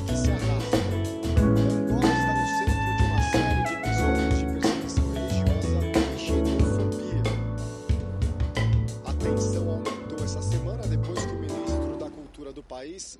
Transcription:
Already playing: F#3 A3 B3 C#4
0.07 B1 B4 E5, closed hi-hat, shaker
0.25 A4 D5, kick, shaker
0.39 A1 G4 C#5, snare, closed hi-hat
0.59 F#4 B4, snare, shaker
0.71 F#1, finger snap, snare, closed hi-hat, shaker
0.91 E4 A4, shaker
1.04 closed hi-hat, shaker
1.23 E1, snare, closed hi-hat, shaker
1.36 A1 E3 G#3 B3, kick, closed hi-hat, shaker
1.42 C#4
1.56 snare, shaker
1.70 closed hi-hat
1.87 B1, shaker
2.02 A5, finger snap, snare, closed hi-hat, shaker
2.21 shaker
2.35 open hi-hat
2.53 shaker
2.67 G#1 A5, kick, closed hi-hat, shaker
2.86 shaker
3.00 G#1, kick, snare, closed hi-hat
3.18 G#5, kick, snare, shaker
3.32 B1, finger snap, snare, closed hi-hat, shaker
3.50 kick, shaker
3.65 E5, closed hi-hat, shaker
3.83 A1 F#5, snare, closed hi-hat, shaker
3.96 D2 E3 F#3, closed hi-hat, shaker
4.01 A3 C#4
4.15 snare, closed hi-hat, shaker
4.31 kick, closed hi-hat
4.48 shaker
4.63 finger snap, snare, closed hi-hat, shaker
4.81 muted fretless electric bass stroke, shaker
4.96 C#2, kick, open hi-hat
5.14 B4 E5, shaker
5.28 F#2, closed hi-hat, shaker
5.46 D5, kick, shaker
5.51 A4
5.61 E2 F#4 B4, closed hi-hat
5.80 E4 A4, shaker
5.94 C#2, finger snap, snare, closed hi-hat, shaker
6.11 shaker
6.26 D2 E3 F#3 A3 C#4, closed hi-hat, shaker
6.44 snare, closed hi-hat, shaker
6.58 G1 D3 F#3, kick, closed hi-hat
6.62 A3 B3
6.78 cross-stick
6.92 closed hi-hat
7.11 A1
7.24 cross-stick, closed hi-hat
7.58 open hi-hat
7.89 F#1, kick, closed hi-hat
8.22 F#1, kick, cross-stick, closed hi-hat
8.40 kick, cross-stick
8.55 A1, cross-stick, closed hi-hat
8.73 kick
8.88 closed hi-hat
9.06 D2, cross-stick, closed hi-hat
9.19 G1 D3 F#3 A3, closed hi-hat
9.25 B3
9.37 closed hi-hat
9.53 closed hi-hat
9.85 cross-stick, closed hi-hat
10.05 muted fretless electric bass stroke
10.18 F#1, closed hi-hat
10.51 B1, closed hi-hat
10.83 A1, closed hi-hat
11.03 cross-stick
11.15 F#1 B3 G4, cross-stick, closed hi-hat
11.49 G3 E4, closed hi-hat
11.66 D2 F#3 D4, cross-stick, closed hi-hat

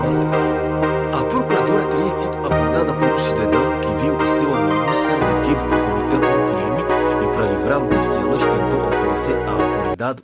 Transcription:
Already playing: D#2 D#3 D#4 G4 A#4 C5
0.32 D#4 G4 A#4 C5
0.82 D#4 G4 A#4 C5
1.50 D#4 F#4 A#4 C5
1.57 G4
2.51 D#2 D#3 D#4 G4 A#4 D#5
3.01 D#4 G4 A#4 C5
3.52 D#4 G4 A#4 C5
4.19 D#4 G4 A#4 C5
4.53 F5 D6
4.71 D#5 C6
4.87 D5 A#5
5.04 A#4 G5
5.21 B1 B2 D#4 F#4 G#4 B4
5.71 D#4 F#4 G#4 B4
6.22 D#4 F#4 G#4 C#5
6.89 D#4 F#4 G#4 B4
7.90 B1 B2 D#4 F#4 G#4 C#5
8.41 D#4 F#4 G#4 A#4
8.91 D#4 F#4 G#4 B4
9.59 D#4 F#4 G#4 C#5

